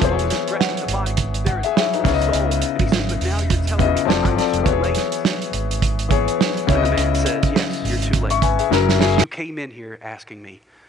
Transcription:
0.01 fingered electric bass E1, grand piano E3 B3 G#4 C5, kick, closed hi-hat
0.11 grand piano C#5
0.19 closed hi-hat
0.30 snare, closed hi-hat
0.48 closed hi-hat
0.60 celesta F#5, snare
0.77 closed hi-hat
0.88 fingered electric bass G#1, closed hi-hat
1.06 closed hi-hat
1.17 kick, closed hi-hat
1.34 closed hi-hat
1.46 grand piano F#5, kick, closed hi-hat
1.63 grand piano G#4 E5, closed hi-hat
1.76 grand piano E4 C#5, snare
1.94 grand piano D#4 B4, closed hi-hat
2.04 fingered electric bass C#2, grand piano C#3 B3 E4 C#5, kick, snare, closed hi-hat
2.14 grand piano D#5
2.22 closed hi-hat
2.33 fingered electric bass C#2, closed hi-hat
2.51 closed hi-hat
2.62 closed hi-hat
2.79 fingered electric bass G#1, kick, closed hi-hat
2.92 snare
3.09 closed hi-hat
3.21 fingered electric bass E1, open hi-hat
3.39 closed hi-hat
3.50 kick, closed hi-hat
3.67 closed hi-hat
3.78 grand piano C#3 B3 E4 D#5, kick, closed hi-hat
3.97 closed hi-hat
4.05 fingered electric bass F1, grand piano F3 C4 A4 D5
4.10 snare
4.25 fingered electric bass G1, kick, closed hi-hat
4.35 grand piano F3 C4 A4 D5, closed hi-hat
4.39 snare
4.54 fingered electric bass F1, closed hi-hat
4.63 fingered electric bass E1, grand piano E3 B3 F#4 C#5, kick, closed hi-hat
4.72 grand piano G#4
4.84 closed hi-hat
4.95 snare, closed hi-hat
5.12 closed hi-hat
5.25 snare
5.42 closed hi-hat
5.53 fingered electric bass G#1, closed hi-hat
5.71 closed hi-hat
5.82 kick, closed hi-hat
5.99 closed hi-hat
6.09 grand piano E3 B3 G#4 C#5, kick, closed hi-hat
6.28 closed hi-hat
6.41 snare
6.57 closed hi-hat
6.67 fingered electric bass C#2, grand piano C#3 B3 E4 C#5, celesta C#5, kick, closed hi-hat
6.77 grand piano D#5
6.85 closed hi-hat
6.97 fingered electric bass C#2, closed hi-hat
7.15 closed hi-hat
7.26 celesta D#5, closed hi-hat
7.43 kick, closed hi-hat
7.56 snare
7.73 closed hi-hat
7.84 fingered electric bass G#1, open hi-hat
8.02 closed hi-hat
8.13 kick, closed hi-hat
8.30 grand piano E5 C#6, closed hi-hat
8.42 grand piano B4 G#5, kick, closed hi-hat
8.59 grand piano G#4 E5, closed hi-hat
8.70 fingered electric bass F#1, grand piano F#3 C#4 E4 A#4, snare
8.89 snare
8.99 grand piano F#3 C#4 E4 G#4, snare
9.18 snare

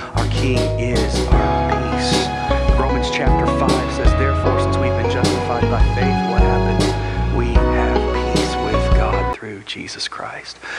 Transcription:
Already playing: grand piano C#3 B3 E4 F#4 G#4, analog synth pad E3 B3 F#4 D#5
0.15 fingered electric bass G#1, snare
0.35 grand piano F#4 B4, snare
0.54 grand piano A#4 D#5, snare
0.93 fingered electric bass B1, grand piano G#4 C#5, snare
1.13 grand piano F#4 B4, snare
1.31 fingered electric bass C#2, grand piano G#2 B3 C#4 E4 G#4, analog synth pad C#3 E3 G#3 B3, violin section G#4 G#5, kick, crash
1.71 clean electric guitar G#3 G#4, ride
1.92 clean electric guitar B3 B4
2.10 snare, ride
2.49 fingered electric bass B1, clean electric guitar C#4 C#5, ride
2.68 kick
2.88 clean electric guitar B3 B4, ride
3.27 fingered electric bass C#2, grand piano E3 B3 C#4 G#4, violin section C#4 E5, kick, ride
3.46 clean electric guitar C#4 C#5, ride
3.66 snare, ride
4.05 fingered electric bass E1, clean electric guitar D#4 D#5, kick, ride
4.43 fingered electric bass F#1, analog synth pad C#3 F#3 C#4, grand piano C#3 C#4 E4 F#4 C#5, clean electric guitar C#4 C#5, violin section G#4 G#5, ride
4.83 ride
5.04 clean electric guitar B3 B4
5.21 snare, ride
5.42 clean electric guitar A#4
5.61 fingered electric bass G#1, clean electric guitar A#3 A#4, ride
5.80 kick, ride
6.00 clean electric guitar F#3 F#4, ride
6.38 fingered electric bass G#1, grand piano C#4 E4 F#4 A#4, kick, ride
6.58 ride
6.77 snare, ride
7.16 fingered electric bass A#1, ride
7.55 fingered electric bass B1, grand piano B2 F#3 B3 D#4 F#4 B4, analog synth pad D#3 B3 F#4, violin section F#4 F#5, kick, ride
7.94 clean electric guitar G#3 G#4, ride
8.08 clean electric guitar C#5
8.15 clean electric guitar B3 B4
8.33 snare, ride
8.72 fingered electric bass A#1, clean electric guitar C#4 C#5, ride
8.92 kick, ride
9.12 clean electric guitar B3 B4, ride

